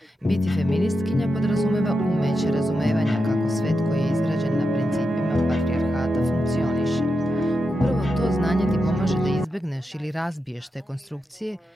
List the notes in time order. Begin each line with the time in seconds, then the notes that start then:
0.24 F#2 A3 C#4 G#4
0.69 G#4
1.13 C#3
1.56 G#4
1.99 F#4
2.43 G#4
2.82 A2 G#3 E4 C#5
3.26 E4
3.68 E3
4.10 E4
4.52 D4
4.92 E4
5.33 E2 B3 G#4
5.75 E4
6.15 B2
6.55 E4
6.97 D4
7.38 E4
7.80 C#2 F#3 C#4 F#4
8.23 F#4
8.67 G#2
9.10 F#4